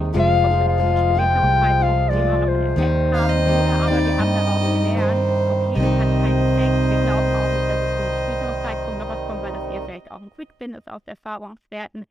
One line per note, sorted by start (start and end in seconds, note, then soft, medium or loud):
0.00 0.11 D#2 medium
0.00 5.75 C3 medium
0.00 0.13 D#3 medium
0.00 0.14 G#3 medium
0.00 2.74 G#3 medium
0.00 0.14 C4 medium
0.00 0.14 D#4 medium
0.00 0.14 G#4 medium
0.13 1.39 F1 loud
0.13 0.50 F2 medium
0.13 0.51 C3 medium
0.13 0.51 F3 medium
0.13 2.75 F3 medium
0.13 0.51 G#3 medium
0.13 0.50 F4 medium
0.13 0.49 G#4 medium
0.17 2.76 F4 medium
0.17 0.64 F5 loud
0.50 0.77 F3 soft
0.50 0.78 G#3 soft
0.50 0.79 F4 soft
0.50 0.78 G#4 medium
0.68 1.20 F5 loud
0.78 1.15 F3 medium
0.78 1.16 G#3 medium
0.78 1.15 F4 medium
0.78 1.14 G#4 medium
1.15 1.82 F3 soft
1.15 1.81 G#3 medium
1.15 1.80 F4 medium
1.15 1.78 G#4 medium
1.19 1.84 G5 loud
1.43 2.73 C2 medium
1.80 2.09 F3 soft
1.80 2.10 G#3 soft
1.80 2.09 F4 soft
1.80 2.09 G#4 medium
1.80 2.11 F5 loud
2.09 2.76 F3 medium
2.09 2.77 G#3 medium
2.09 2.78 F4 medium
2.09 2.50 D5 medium
2.13 2.78 G#4 medium
2.48 4.97 C5 medium
2.76 4.16 D#2 loud
2.76 3.16 D#3 medium
2.76 3.17 C4 medium
2.76 3.17 D#4 medium
2.76 3.15 G4 medium
2.80 5.76 D#3 medium
2.80 5.76 G3 medium
2.80 5.75 D#4 medium
3.14 3.46 D#4 soft
3.14 3.47 G4 soft
3.14 3.31 F5 medium
3.19 3.45 C4 soft
3.30 3.89 D#5 loud
3.45 3.88 D#3 medium
3.45 3.88 C4 medium
3.45 3.89 D#4 medium
3.45 3.87 G4 medium
3.87 4.64 C4 medium
3.87 4.62 D#4 medium
3.87 4.60 G4 medium
3.87 4.21 D5 loud
4.19 5.73 G2 medium
4.19 4.96 D#5 loud
4.61 4.96 C4 soft
4.61 4.97 D#4 medium
4.61 4.96 G4 medium
4.96 5.76 D#3 medium
4.96 5.77 C4 medium
4.96 5.78 D#4 medium
4.96 5.78 G4 medium
4.96 5.73 C5 medium
5.75 9.88 C2 medium
5.75 9.91 C3 medium
5.75 9.85 C3 medium
5.75 9.93 D#3 medium
5.75 9.85 D#3 medium
5.75 9.85 G3 medium
5.75 9.85 D#4 medium
5.75 9.85 C5 medium
5.75 9.85 D#5 medium
5.80 9.96 C4 medium
5.80 9.99 D#4 medium
5.86 10.02 G4 medium